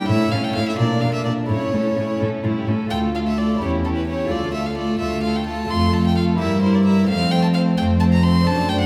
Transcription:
0.05 cello section A2, lute C#4 E4 A4, violin section E4, violin E5
0.09 lute A2, viola section A3, violin section C#5
0.32 cello section A2, lute A2, violin section C#4 A4, viola section C#4, violin F5
0.44 violin G5
0.55 lute A2, cello section A2, viola section A3, violin section E4 C#5, violin F5
0.68 violin E5
0.73 lute D4 F4
0.78 lute A#2, cello section A#2, viola section A#3, violin section D4 A#4, violin D5
1.01 lute A#2, cello section A#2, violin section A#3 F4, viola section D4, violin F5
1.14 violin E5
1.25 lute A#2, cello section A#2, viola section A#3, violin section D4 A#4, violin D5
1.44 lute A3 E4 A4
1.48 lute A2, cello section A2, viola section C#4, violin section E4 C#5, violin C#5
1.72 lute A2, cello section A2, viola section A3, violin section C#4 A4
1.96 lute A2, cello section A2, viola section C#4, violin section E4 C#5
2.20 lute A2, cello section A2, viola section A3, violin section C#4 A4
2.44 cello section A2, lute A2, viola section C#4, violin section E4 F4
2.57 violin section G4
2.67 cello section A2, lute A2, viola section A3, violin section C#4 A4
2.87 lute A3 F4 A4
2.91 lute D2, cello section D2, viola section A3, violin section F4 A4, violin G5
3.15 viola section A3, violin section F4 A4, violin F5
3.27 violin E5
3.37 viola section A3, violin section F4 A4, violin D5
3.56 lute C#4 E4 G4
3.60 lute E2, cello section E2, viola section C#4, violin section E4 G4, violin C#5
3.83 viola section C#4, violin section E4 G4, violin A4
3.97 violin B4
4.07 viola section C#4, violin section E4 G4, violin C#5
4.25 lute A3 F4 A4
4.30 lute D2, cello section D2, viola section A3, violin section F4 A4, violin D5
4.53 viola section A3, violin section F4 A4, violin E5
4.66 violin F5
4.76 viola section A3, violin section F4 A4, violin D5
4.99 cello section D2, lute D2, viola section A3, violin section F4 A4, violin E5
5.23 viola section A3, violin section F4 A4, violin F5
5.36 violin G5
5.46 viola section A3, violin section F4 A4, violin A5
5.64 lute A3 F4 A4
5.69 cello section F2, lute F2, viola section A3, violin section F4 A4, violin C6
5.92 viola section A3, violin section F4 A4, violin A5
6.06 violin G5
6.16 viola section A3, violin section F4 A4, violin F5
6.34 cello section G2, lute A#3 E4 G4
6.38 lute G2, viola section G3, violin section E4 A#4, violin E5
6.62 viola section G3, violin section E4 A#4, violin C5
6.75 violin D5
6.85 viola section G3, violin section E4 A#4, violin E5
7.04 lute C4 A4
7.08 cello section F2, lute F2, viola section A3, violin section C4 C5, violin F5
7.31 viola section A3, violin section C4 C5, violin G5
7.43 violin A5
7.54 viola section A3, violin section C4 C5, violin F5
7.76 lute F2, cello section F2, viola section A3, violin section C4 C5, violin G5
8.00 viola section A3, violin section C4 C5, violin A5
8.13 violin A#5
8.23 viola section A3, violin section C4 C5, violin C6
8.41 lute C4 D4 A4
8.46 lute F#2, cello section F#2, viola section A3, violin section D4 C5, violin A5
8.68 viola section A3, violin section D4 C5, violin G5
8.81 violin F#5

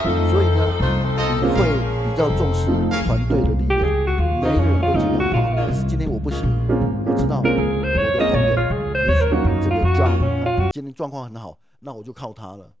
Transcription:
0.05 upright bass F2, upright piano F3 A3 C4 D#4 F4, saxophone section F3 C4 D#4 A4
0.67 muted upright bass stroke
0.80 upright bass C2, saxophone section A3 D#4 F4 C5
1.04 saxophone section F3 C4 D#4 A4
1.17 saxophone section F3 C4 D#4 A4, trumpet section F4 A4 C5 D#5
1.42 upright piano G#3 A#3 C4 C#4 F4, saxophone section G#3 C#4 F4 A#4
1.55 upright bass A#1, trumpet section G#4 A#4 C#5 F5
1.79 saxophone section F3 A#3 C#4 G#4
2.17 saxophone section F3 C4 D#4 A4
2.30 upright bass F1
2.67 upright piano F3 A3 C4 D#4 F4
2.92 trumpet section G#4 A#4 C#5 F5, muted upright bass stroke
3.06 upright bass A#1
3.30 upright piano G#3 A#3 C4 C#4 F4
3.44 upright bass C2
3.70 alto saxophone G4
3.81 upright bass C#2, alto saxophone G#4
4.07 alto saxophone F#4
4.18 upright bass D#2, alto saxophone F4
4.42 saxophone section C#3 G#3 A#3 F4, alto saxophone D#4
4.56 upright bass F2, alto saxophone C#4
4.81 alto saxophone F4, muted upright bass stroke
4.93 upright bass C#2, saxophone section C#3 G#3 A#3 F4, upright piano G#3 A#3 C4 C#4 F4, alto saxophone D#4
5.20 alto saxophone F#4
5.32 upright bass A#1, alto saxophone F4
5.57 saxophone section C#3 G#3 A#3 F4
5.68 upright bass C2
6.06 upright bass C#2
6.30 saxophone section C#3 G#3 A#3 F4
6.43 upright bass A#1
6.69 upright piano G#3 A#3 C4 C#4 F4
6.81 upright bass G#1
7.06 upright piano G#3 A#3 C4 C#4 F4
7.19 upright bass C2
7.43 upright piano G#3 A#3 C4 C#4 F4, alto saxophone A#4
7.58 upright bass C#2, alto saxophone G#4
7.83 alto saxophone C5
7.95 upright bass F2, alto saxophone C#5
8.18 saxophone section C#3 G#3 A#3 F4, upright piano G#3 A#3 C4 C#4 F4, alto saxophone D#5
8.33 upright bass A#1, alto saxophone C#5
8.57 alto saxophone F4
8.70 upright bass C#2, alto saxophone G#4
8.95 alto saxophone C5
9.08 upright bass D#2, alto saxophone C#5
9.21 alto saxophone A#4
9.31 upright piano F#3 A#3 C#4 D#4 F4, alto saxophone F#4
9.44 upright bass F#2, alto saxophone D#4
9.71 alto saxophone F4
9.82 upright bass F2, alto saxophone F#4
10.05 saxophone section D#3 F#3 C#4 F4
10.09 alto saxophone A#3
10.20 upright bass A#2, alto saxophone C#4
10.46 alto saxophone F4
10.57 upright bass F#2, alto saxophone F#4

